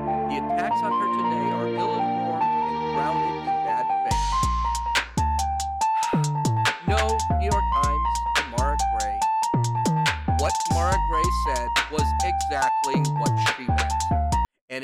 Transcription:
Already playing: D2 D3 A3 F4
0.07 G5
0.29 A5
0.50 F5
0.71 A#2 F3 D4 A#4 A#5
0.91 C6
1.24 A#5
1.45 A#5
1.78 A5
1.99 G5
2.41 D#2 D#3 G4 A#4 A5
2.94 A5
3.16 A5
3.47 G5
3.68 A5
3.90 G5
4.11 G1 A#5, closed hi-hat, crash
4.32 C6
4.43 A#1, closed hi-hat
4.65 A#5
4.75 closed hi-hat
4.86 A#5
4.96 clap, closed hi-hat
5.17 D2 A5, closed hi-hat
5.39 G5, closed hi-hat
5.60 closed hi-hat
5.81 A5, closed hi-hat
6.03 closed hi-hat
6.13 D3
6.24 closed hi-hat
6.35 A5
6.45 A2, closed hi-hat
6.57 A5
6.66 clap, closed hi-hat
6.88 D2 G5
6.98 clap, closed hi-hat
7.09 A5, closed hi-hat
7.20 F2, closed hi-hat
7.30 D2 F5
7.51 A#1 A#5, closed hi-hat
7.72 A1 C6
7.83 A#1, closed hi-hat
8.05 A#5
8.15 closed hi-hat
8.26 A#5
8.36 D2, clap, closed hi-hat
8.47 A#1
8.58 A#1 A5, closed hi-hat
8.79 G5, closed hi-hat
9.00 closed hi-hat
9.22 A5, closed hi-hat
9.42 A#5, closed hi-hat
9.54 A#2
9.64 closed hi-hat
9.75 A5
9.85 D#3, closed hi-hat
9.96 A5
10.07 D2, clap, closed hi-hat
10.28 D#2 G5
10.39 closed hi-hat
10.49 A5, closed hi-hat
10.55 closed hi-hat
10.60 closed hi-hat
10.65 closed hi-hat
10.70 D#2 G5, open hi-hat
10.92 G1 A#5, closed hi-hat
11.13 C6
11.24 A#1, closed hi-hat
11.46 A#5
11.56 closed hi-hat
11.67 A#5
11.77 clap, closed hi-hat
11.98 D2 A5, closed hi-hat
12.19 G5, closed hi-hat
12.41 closed hi-hat
12.62 A5, closed hi-hat
12.84 closed hi-hat
12.94 D3
13.05 closed hi-hat
13.16 A5
13.26 A2, closed hi-hat
13.37 A5
13.47 clap, closed hi-hat
13.68 D2 G5
13.79 clap, closed hi-hat
13.90 A5, closed hi-hat
14.00 F2, closed hi-hat
14.11 D2 F5
14.32 A#1 A#5, closed hi-hat

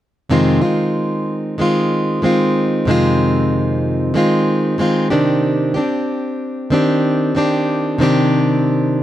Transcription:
0.30 F2 C3 D#3 G#3 C4 F4
0.61 D#3 G#3 C4 F4
1.58 D#3 G#3 C4 F4
2.22 D#3 G#3 C4 F4
2.85 F2 C3 D#3 G#3
2.90 C4 F4
4.14 D#3 G#3 C4 F4
4.78 D#3 G#3 C4 F4
5.10 C3 D#3 C4 D4 G4
5.74 C4 D4 G4
6.70 D#3 C4 D4 G4
7.35 D#3 C4 D4 G4
7.98 C3 D#3 C4 D4
8.03 G4

